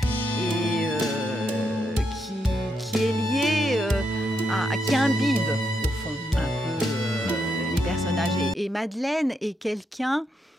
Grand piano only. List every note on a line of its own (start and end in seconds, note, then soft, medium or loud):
0.03 3.86 B3 medium
0.51 2.41 E4 medium
1.00 1.95 A4 medium
1.48 2.44 C#5 medium
1.97 2.93 A4 medium
2.46 4.35 C#5 medium
2.94 4.83 A4 medium
3.42 4.38 E4 medium
3.90 7.73 A3 medium
4.39 6.28 E4 medium
4.88 5.83 A4 medium
5.36 6.32 C#5 medium
5.85 6.79 A4 medium
6.33 7.74 C#5 medium
6.81 7.74 A4 medium
7.30 7.76 E4 medium
7.78 8.54 F#3 medium
8.26 8.54 C#4 medium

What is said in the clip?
et qui, qui est liée qui imbibe, au fond, mhm. un peu euh, les personnages. Et, Madeleine est quelqu'un